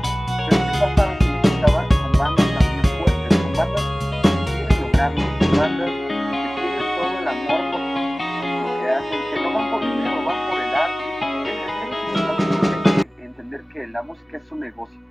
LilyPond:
<<
  \new Staff \with { instrumentName = "Glockenspiel" } { \time 4/4 \key fis \major \tempo 4 = 129 r1 | r1 | r1 | r1 |
r1 | r1 | r2 e'''8 dis'''8 dis'''4 | }
  \new Staff \with { instrumentName = "String section" } { \time 4/4 \key fis \major << { r1 | r1 | r1 | <gis' fis'' cis'''>1 |
<eis gis' eis'' b''>1 | <fis' dis'' ais''>1 | <gis' gis''>1 | } \\ { r1 | r1 | r1 | cis''1~ |
cis''1~ | cis''1 | r1 | } >> }
  \new Staff \with { instrumentName = "Clean electric guitar" } { \time 4/4 \key fis \major <fis' b'>8. <ais' cis''>16 <fis' b'>8 <eis' gis'>8 <dis' fis'>8 <eis' gis'>8 <fis' ais'>8 <gis' b'>8 | <gis' cis''>8. <b' dis''>16 <gis' cis''>8 <fis' ais'>8 <eis' gis'>8 <fis' ais'>8 <gis' b'>8 <ais' cis''>8 | <gis' cis''>8. <b' dis''>16 <gis' cis''>8 <fis' ais'>8 <eis' gis'>8 <fis' ais'>8 <gis' b'>8 <ais' cis''>8 | <cis' fis'>8 <eis' gis'>8 <gis dis'>8 <cis' eis'>8 <cis' gis'>8 <dis' fis'>8 <cis' fis'>4 |
<eis' gis'>8 <fis' ais'>8 <cis' eis'>8 <dis' fis'>8 <eis' gis'>4. <gis' b'>8 | <dis' fis'>8 <eis' gis'>8 <ais dis'>8 <dis' fis'>8 <dis' gis'>8 <dis' fis'>8 <dis' fis'>4 | <e' gis'>8 <fis' ais'>8 <gis' b'>8 <e' gis'>8 <e' ais'>4. <gis' b'>8 | }
  \new Staff \with { instrumentName = "Violin" } { \time 4/4 \key fis \major r8 fis''8 fis''4 eis''4 dis''4 | r8 dis''8 dis''4 cis''2 | eis''2. dis'4 | cis'4 cis'4 fis'4. dis'8 |
cis'8 cis'4 dis'8 cis'8 b8 dis'4 | cis'4 cis'4 fis'4. dis'8 | cis'8 dis'4 dis'8 e'8 dis'8 dis'4 | }
  \new Staff \with { instrumentName = "Picked electric bass" } { \clef bass \time 4/4 \key fis \major b,,8 b,,8 b,,8 cis,4 ais,,8 b,,8 b,,8 | cis,8 cis,8 b,,8 cis,4 dis,8 eis,8 b,,8 | cis,8 cis,8 eis,8 cis,4 dis,8 cis,8 eis,,8 | r1 |
r1 | r1 | r1 | }
  \new DrumStaff \with { instrumentName = "Drums" } \drummode { \time 4/4 hh8 hh8 <hh sn>8 hh8 <hh bd>8 <hh bd>8 <hh sn>8 <hh bd>8 | <hh bd>8 <hh bd>8 <hh sn>8 <hh bd>8 <hh bd>8 <hh bd>8 <hh sn>8 hh8 | hh8 hh8 <hh sn>8 hh8 <hh bd>8 <hh bd>8 sn8 sn16 sn16 | r4 r4 r4 r4 |
r4 r4 r4 r4 | r4 r4 r4 r4 | r4 r4 sn8 sn16 sn16 sn8 sn16 sn16 | }
>>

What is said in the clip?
Pero ¿qué pasaba si me juntaba con bandas también fuertes? Con bandas que quieren lograrlo, con bandas que tienen todo el amor por lo que hacen, que no van por dinero, van por el arte. Es, el dinero es importante porque hay que entender que la música es un negocio.